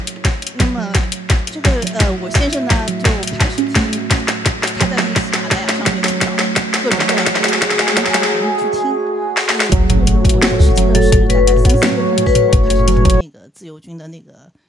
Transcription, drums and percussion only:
0.07 closed hi-hat medium
0.16 mid tom medium
0.25 kick medium
0.25 snare medium
0.25 closed hi-hat medium
0.42 closed hi-hat soft
0.42 mid tom medium
0.47 closed hi-hat medium
0.60 kick loud
0.60 snare medium
0.60 closed hi-hat medium
0.60 mid tom medium
0.86 mid tom medium
0.95 kick medium
0.95 snare medium
0.95 closed hi-hat medium
1.03 mid tom medium
1.12 closed hi-hat medium
1.30 kick loud
1.30 snare medium
1.30 closed hi-hat medium
1.47 closed hi-hat medium
1.47 mid tom medium
1.65 kick loud
1.65 snare medium
1.65 closed hi-hat medium
1.74 mid tom medium
1.82 closed hi-hat soft
1.87 closed hi-hat medium
1.91 mid tom medium
2.00 kick medium
2.00 snare medium
2.00 closed hi-hat medium
2.18 mid tom medium
2.35 kick medium
2.35 snare medium
2.35 closed hi-hat medium
2.35 mid tom medium
2.53 closed hi-hat medium
2.61 mid tom soft
2.70 kick loud
2.70 snare medium
2.70 closed hi-hat medium
2.79 mid tom medium
2.88 closed hi-hat medium
3.05 kick loud
3.05 snare medium
3.05 closed hi-hat medium
3.23 closed hi-hat soft
3.23 mid tom medium
3.27 closed hi-hat medium
3.40 kick loud
3.40 snare medium
3.40 closed hi-hat medium
3.49 mid tom soft
3.58 closed hi-hat soft
3.67 mid tom medium
3.75 kick medium
3.75 snare medium
3.75 closed hi-hat medium
3.93 closed hi-hat medium
3.93 mid tom medium
4.10 kick medium
4.10 snare medium
4.10 closed hi-hat medium
4.28 snare medium
4.28 closed hi-hat medium
4.46 kick loud
4.46 snare medium
4.46 closed hi-hat medium
4.46 mid tom medium
4.63 snare medium
4.63 closed hi-hat soft
4.68 closed hi-hat medium
4.72 mid tom soft
4.81 kick medium
4.81 snare medium
4.81 closed hi-hat medium
4.90 mid tom medium
4.98 snare medium
5.16 kick loud
5.16 snare medium
5.16 closed hi-hat medium
5.33 snare medium
5.33 closed hi-hat medium
5.33 mid tom medium
5.51 kick loud
5.51 snare medium
5.51 closed hi-hat medium
5.60 mid tom medium
5.69 snare medium
5.69 closed hi-hat medium
5.78 mid tom medium
5.86 kick loud
5.86 snare medium
5.86 closed hi-hat medium
6.04 snare medium
6.04 closed hi-hat soft
6.08 closed hi-hat medium
6.21 kick loud
6.21 snare medium
6.21 closed hi-hat medium
6.39 snare medium
6.48 mid tom medium
6.56 kick loud
6.56 snare medium
6.56 closed hi-hat medium
6.65 mid tom medium
6.74 snare medium
6.74 closed hi-hat medium
6.91 kick loud
6.91 snare medium
6.91 closed hi-hat medium
7.00 snare medium
7.09 snare medium
7.09 closed hi-hat medium
7.09 mid tom medium
7.18 snare medium
7.26 kick loud
7.26 snare medium
7.26 closed hi-hat medium
7.35 snare medium
7.44 snare loud
7.44 closed hi-hat medium
7.48 closed hi-hat medium
7.53 snare medium
7.53 mid tom medium
7.61 kick loud
7.61 snare medium
7.61 closed hi-hat medium
7.70 snare medium
7.79 snare loud
7.88 snare medium
7.97 kick loud
7.97 snare medium
7.97 closed hi-hat medium
8.06 snare medium
8.14 snare loud
8.14 closed hi-hat medium
8.23 snare medium
9.37 snare medium
9.49 snare medium
9.60 snare loud
9.72 kick loud
9.72 closed hi-hat medium
9.72 mid tom medium
9.90 closed hi-hat medium
9.90 mid tom medium
10.07 closed hi-hat medium
10.07 mid tom medium
10.25 kick loud
10.25 closed hi-hat soft
10.29 closed hi-hat medium
10.34 mid tom medium
10.42 snare loud
10.42 closed hi-hat medium
10.51 mid tom medium
10.69 mid tom medium
10.78 closed hi-hat medium
10.95 closed hi-hat medium
10.95 mid tom medium
11.12 kick loud
11.12 closed hi-hat medium
11.12 mid tom medium
11.30 closed hi-hat medium
11.30 mid tom medium
11.47 closed hi-hat medium
11.56 mid tom medium
11.65 kick loud
11.65 closed hi-hat medium
11.70 closed hi-hat medium
11.74 mid tom medium
11.83 snare loud
11.83 closed hi-hat medium
11.92 mid tom medium
12.18 closed hi-hat medium
12.18 mid tom medium
12.26 kick medium
12.35 closed hi-hat medium
12.35 mid tom medium
12.53 kick loud
12.53 closed hi-hat medium
12.53 mid tom medium
12.70 closed hi-hat medium
12.79 mid tom medium
12.88 closed hi-hat medium
12.97 mid tom medium
13.05 kick loud
13.05 closed hi-hat medium
13.10 closed hi-hat medium
13.14 mid tom medium

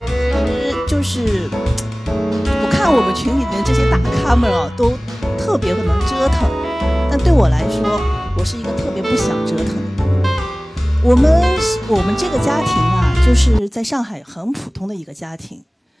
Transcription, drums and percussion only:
0.07 hi-hat pedal medium
0.07 ride medium
0.32 ride medium
0.47 ride medium
0.87 ride medium
1.00 snare soft
1.13 snare soft
1.27 hi-hat pedal medium
1.27 ride medium
1.52 ride soft
1.66 hi-hat pedal medium
1.66 ride medium
1.92 ride soft
2.06 ride medium
2.31 snare medium
2.45 hi-hat pedal medium
2.45 ride medium
2.59 snare soft
2.72 snare medium
2.72 ride medium
2.86 ride medium
3.25 ride medium
3.50 snare medium
3.64 hi-hat pedal medium
3.78 snare medium
3.90 mid tom medium
4.03 snare medium
4.29 kick medium
4.29 crash medium
4.83 hi-hat pedal medium
4.83 ride medium
5.08 snare medium
5.08 ride medium
5.22 ride soft
5.62 snare soft
5.62 ride medium
5.87 kick medium
6.00 snare soft
6.00 hi-hat pedal medium
6.00 ride medium
6.26 kick medium
6.26 ride medium
6.40 ride medium
6.80 ride medium
7.19 hi-hat pedal medium
7.19 ride medium
7.45 ride soft
7.59 ride medium
7.72 snare soft
7.84 snare soft
7.98 ride medium
8.38 hi-hat pedal medium
8.38 ride medium
8.64 ride soft
8.79 ride medium
9.04 snare soft
9.18 ride medium
9.58 hi-hat pedal medium
9.58 ride medium
9.98 ride medium
10.38 ride medium
10.77 ride medium
11.17 hi-hat pedal medium
11.17 ride medium
11.42 kick soft
11.42 ride soft
11.56 ride medium
11.81 snare soft
11.95 hi-hat pedal medium
11.95 ride medium
12.21 ride medium
12.49 snare soft
12.61 snare soft
12.75 snare soft
12.75 ride medium
13.00 kick medium
13.15 hi-hat pedal medium
13.15 ride medium
13.41 ride medium
13.54 snare soft

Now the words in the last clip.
其实就是我看我们群里面这些大咖们啊，都特别能折腾，但对我来说，我是一个特别不想折腾的人。我们我们这个家庭啊，就是在上海很普通的一个家庭。